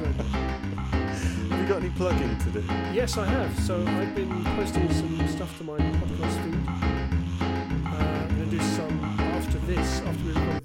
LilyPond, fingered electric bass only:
\new Staff \with { instrumentName = "Fingered electric bass" } { \clef bass \time 4/4 \key f \minor \tempo 4 = 204 c,2 g,8 c,8 g,4 | f,2 c,8 f,8 c,4 | f,2 c,8 f,8 g,4 | aes,2 ees,8 aes,8 ees,4 |
f,8 f,8 r8 f,8 r4. f,8 | f,2 c,8 f,8 c,4 | f,2 c,8 f,8 g,4 | aes,2 ees,8 aes,8 ees,4 |
c,2 g,8 c,8 g,4 | }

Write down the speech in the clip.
random. Have you got any plugging to do? Yes, I have. So I've been posting some stuff to my podcast feed. Uh, I'm going to do some after this. After we recorded